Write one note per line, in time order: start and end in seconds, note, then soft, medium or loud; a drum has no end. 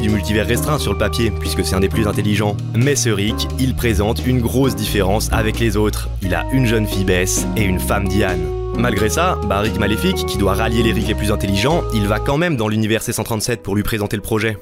0.00 0.74 D#2 medium
0.00 0.15 F#4 medium
0.08 snare medium
0.08 hi-hat pedal medium
0.08 ride medium
0.13 0.76 D#4 medium
0.54 0.76 D#3 medium
0.54 0.76 C#4 medium
0.54 0.76 G4 medium
0.54 0.76 C5 medium
0.54 ride soft
0.76 2.10 D#2 medium
0.76 1.89 G4 medium
0.76 ride medium
1.22 ride soft
1.45 snare medium
1.45 hi-hat pedal medium
1.45 ride medium
1.91 2.78 D#3 medium
1.91 2.79 C#4 medium
1.91 2.79 G4 medium
1.91 2.79 C5 medium
1.91 ride soft
2.13 3.23 A#2 medium
2.13 ride medium
2.59 ride soft
2.81 snare medium
2.81 hi-hat pedal soft
2.81 ride medium
3.26 3.48 D2 medium
3.26 3.49 C#4 medium
3.26 3.49 G4 medium
3.26 3.49 C5 medium
3.26 ride soft
3.49 4.59 D#2 medium
3.49 ride medium
3.95 kick medium
3.95 ride soft
4.18 snare medium
4.18 hi-hat pedal soft
4.18 ride medium
4.64 4.75 D#2 soft
4.64 5.28 D#3 medium
4.64 5.28 C#4 medium
4.64 5.28 G4 medium
4.64 5.28 C5 medium
4.64 ride soft
4.86 6.19 A#1 medium
4.86 snare soft
4.86 ride medium
5.31 5.52 D#3 soft
5.31 5.53 C#4 medium
5.31 5.53 G4 medium
5.31 5.53 C5 medium
5.31 kick soft
5.31 ride soft
5.54 snare medium
5.54 hi-hat pedal medium
5.54 ride medium
6.00 ride soft
6.22 7.55 G#1 medium
6.22 6.94 D#4 medium
6.22 ride medium
6.69 ride soft
6.91 7.39 F#4 medium
6.91 snare medium
6.91 hi-hat pedal medium
6.91 ride medium
7.37 8.24 F#3 medium
7.37 8.24 C4 medium
7.37 8.01 D#4 medium
7.37 8.24 F4 medium
7.37 snare medium
7.37 ride medium
7.59 8.24 C2 medium
8.05 8.99 F#4 medium
8.05 ride soft
8.27 8.92 A1 medium
8.27 snare medium
8.27 hi-hat pedal medium
8.27 ride medium
8.73 8.94 F#3 medium
8.73 8.95 C4 medium
8.73 ride soft
8.96 9.61 D#2 medium
8.96 9.57 G#4 loud
8.96 ride medium
9.42 ride soft
9.61 10.29 D#2 medium
9.61 10.70 F#3 soft
9.61 9.65 A4 medium
9.61 snare medium
9.61 hi-hat pedal medium
9.61 ride medium
9.66 10.70 C4 soft
9.66 10.13 A#4 loud
10.10 11.06 F#4 loud
10.10 ride soft
10.33 11.44 C2 medium
10.33 ride medium
10.79 11.00 F#3 medium
10.79 11.00 C4 medium
10.79 ride soft
11.02 snare medium
11.02 hi-hat pedal medium
11.02 ride medium
11.06 11.74 D#4 medium
11.48 11.59 C2 soft
11.48 ride soft
11.70 12.32 A1 medium
11.70 12.32 G#4 medium
11.70 ride medium
12.16 ride soft